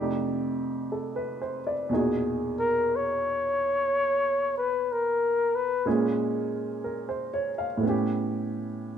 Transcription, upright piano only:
Already playing: F2 C3 A3 D4 D#4 G4
0.92 A4
1.16 B4
1.42 C5
1.67 D5
1.89 E2 A#2 B2 D#4 F#4
1.94 G#4
5.86 A#2 G#3 A#3 C#4 G#4
6.84 A#4
7.09 C5
7.34 C#5
7.58 F5
7.77 A2 A3
7.83 B3 C#4
7.89 G4

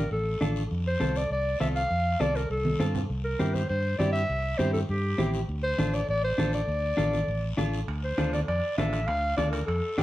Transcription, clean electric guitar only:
0.41 D4 F4 A4
1.00 C4 F4 A4
1.60 C4 F4 A4
2.20 C4 F4 A4
2.80 C4 F4 A4
3.39 C4 E4 G4
3.99 C4 E4 G4
4.59 C4 E4 G4
5.18 C4 E4 G4
5.79 D4 F4 A4
6.38 D4 F4 A4
6.97 D4 F4 A4
7.58 D4 F4 A4
8.18 D4 F4 A4
8.78 D4 F4 A4
9.38 D4 F4 A4
9.98 D4 F4 G4

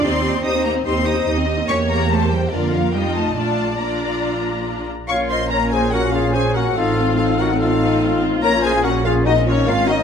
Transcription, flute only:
5.08 F5
5.31 D#5
5.52 C#5
5.71 C5
5.92 A#4
6.13 G#4
6.33 C5
6.55 A#4
6.75 A4
7.16 A4
7.39 A#4
7.57 A4
8.43 C#5
8.62 C5
8.83 A#4
9.03 G#4 A#4
9.26 F#4
9.46 F4
9.66 A#4
9.85 F#4

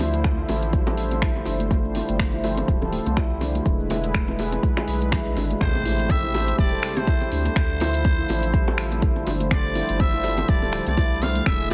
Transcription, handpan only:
0.00 E4
0.14 A3
0.39 E4
0.49 A4
0.73 G3
0.87 A4
1.12 A3
1.22 E4
1.47 D4
1.60 A3
1.71 A3
1.96 E4
2.09 A3
2.34 E4
2.44 A4
2.69 G3
2.82 A4
3.07 A3
3.17 E4
3.41 D4
3.55 A3
3.66 G#3
3.90 E4
4.04 G#3
4.28 E4
4.39 G#4
4.63 G#3
4.77 G#4
5.02 G#3
5.12 E4
5.37 D4
5.50 G#3
5.61 A3
5.86 E4
5.99 A3
6.24 E4
6.35 A4
6.59 G3
6.72 A4
6.97 A3
7.07 E4
7.32 D4
7.45 A3
7.81 E4
7.95 A3
8.19 E4
8.29 A4
8.54 G3
8.67 A4
8.92 A3
9.03 E4
9.27 D4
9.40 A3
9.76 E4
9.89 A3
10.14 E4
10.24 A4
10.49 G3
10.62 A4
10.87 A3
10.97 E4
11.22 D4
11.36 A3
11.46 G#3
11.71 E4

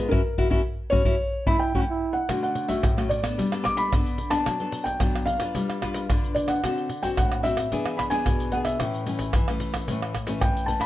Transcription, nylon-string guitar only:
0.11 C#4 E4 F#4
0.38 C#4 E4 F#4
0.50 C#4 E4 F#4
0.92 C#4 E4 F#4
1.05 C#4 E4 F#4
1.47 A3 C#4 E4
1.75 A3 C#4 E4
2.29 D3 A3 C#4 F#4
2.68 A3 C#4 F#4
2.83 A2
2.97 A3 C#4 F#4
3.23 B3 D4 A4
3.38 G3
3.52 B3 D4 A4
3.93 D3 B3 D4 A4
4.31 B3 D4 A4
4.46 F#3
4.60 B3 D4 A4
5.01 F#3 B3 D4 A4
5.40 D4 F4 B4
5.55 G3
5.82 D4 F4 B4
6.09 D3 D4 F4 B4
6.64 D3 C4 F#4 A4
7.03 C4 F#4 A4
7.18 A2
7.44 C4 F#4 A4
7.72 E3 B3 D4 G#4
8.12 B3 D4 G#4
8.25 B2
8.53 B3 D4 G#4
8.80 A2 E3 A3 C#4
9.07 E3 A3 C#4
9.35 E3
9.49 E3 A3 C#4
9.89 A2 E3 A3 C#4
10.27 E3 A3 C#4
10.44 E3
10.68 E3 A3 C#4

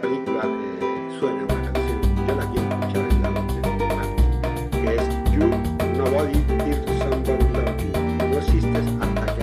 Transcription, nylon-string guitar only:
Already playing: E3
0.03 C4 G4 B4
0.26 C4 G4 B4
0.42 A3 C4 G4 B4
0.80 C4 G4 B4
0.96 E3
1.21 C4 G4 B4
1.48 C3 B3 E4 G4
1.75 B3 E4 G4
2.02 G3
2.16 B3 E4 G4
2.56 C3 B3 E4 G4
2.94 B3 E4 G4
3.11 G3
3.25 B3 E4 G4
3.65 G3 D4 F4 A#4
3.79 D4 F4 A#4
3.91 D4 F4 A#4
4.19 D3
4.44 D4 F4 A#4
4.72 C3 A#3 E4 G4
4.99 A#3 E4 G4
5.27 G2
5.41 A#3 E4 G4
5.81 F3 A3 E4 G4
6.06 A3 E4 G4
6.35 C3
6.48 A3 E4 G4
6.87 F3 A3 E4 G4
7.26 A3 E4 G4
7.41 C3
7.55 A3 E4 G4
7.95 E3 A#3 D4 G4
8.20 A#3 D4 G4
8.48 E3
8.62 A#3 D4 G4
9.01 A2 G3 C#4 E4

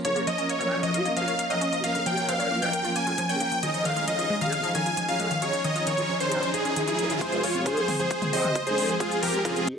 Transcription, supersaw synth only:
0.05 C#5
0.27 D#5
0.50 C#5
0.83 D#5
1.17 F5
1.50 D#5
1.84 F5
2.06 G5
2.29 F5
2.62 G5
2.96 G#5
3.29 G5
3.63 D#5
3.85 F5
4.08 D#5
4.41 F5
4.75 G#5
5.08 F5
5.42 C#5
5.64 D#5
5.87 C#5
6.20 C5
6.54 G#4
6.88 G#4
7.21 G#4 C5
7.44 F4 C#5
7.66 G#4 C5
8.00 G#4 C5
8.33 C5 D#5
8.67 G#4 C5
9.00 F4 G#4
9.23 G4 A#4
9.45 F4 G#4

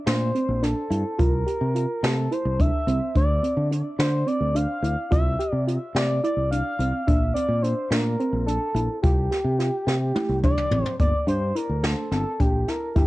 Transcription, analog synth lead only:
0.06 C5
0.63 A4
1.19 A#4
2.04 A4
2.32 C5
2.60 E5
3.17 D5
3.99 C5
4.27 D5
4.55 F5
5.12 E5
5.96 D5
6.24 D5
6.51 F5
7.07 E5
7.34 D5
7.62 C5
7.90 A#4
8.46 A4
9.02 G4
10.44 D5
11.00 D5
11.28 C5
11.56 A#4
11.84 A4
12.12 A4
12.40 G4
12.68 A#4
12.97 G4

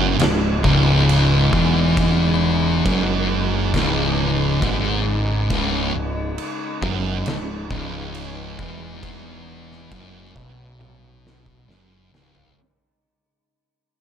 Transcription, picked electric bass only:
Already playing: F#1
0.19 C#1
0.64 C#1
1.52 E1
2.85 F#1
3.74 C#1
4.62 G#1
5.51 C#1
5.95 C#1
6.82 F#1
7.26 C#1
7.71 C#1
8.59 E1
9.91 F#1
10.36 B1
10.79 B1
11.68 F#1
12.12 C#1

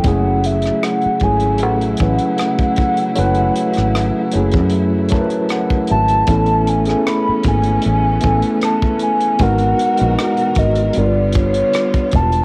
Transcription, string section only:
Already playing: C#3 A3
0.05 F#3 E4
6.28 E3 A3 B3 C#4
9.39 B2 F#4 A#4
10.95 D3 G3 B3 F4

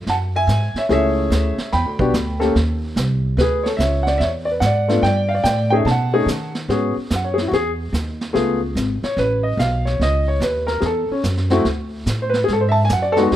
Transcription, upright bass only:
0.07 F#2
0.47 G#2
0.74 muted upright bass stroke
0.89 C#2
1.30 D2
1.73 E2
1.86 D2
1.99 B1
2.14 D2
2.55 D#2
2.96 C2
3.37 D2
3.79 C#2
4.20 E2
4.61 G#2
5.02 G2
5.44 A2
5.85 B2
6.26 D#3
6.68 G#2
6.96 muted upright bass stroke
7.11 F#2
7.51 E2
7.93 D#2
8.35 C#2
8.75 G#1
9.03 muted upright bass stroke
9.17 A1
9.57 B1
10.00 C#2
10.40 D#2
10.82 E2
11.10 muted upright bass stroke
11.24 F#2
11.65 D2
12.06 A2
12.48 G#2
12.90 F#2
13.31 E2

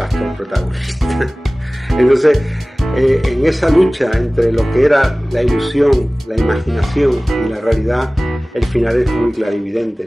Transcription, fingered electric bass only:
Already playing: G#1
0.57 B1
1.02 C#2
1.46 B1
2.35 A1
2.80 B1
3.08 A1
3.24 B1
4.14 A1
4.59 G#1
5.04 A1
5.93 B1
6.38 D#2
6.66 D#2
6.82 B1
7.73 C#2
8.18 D#2
8.62 B1

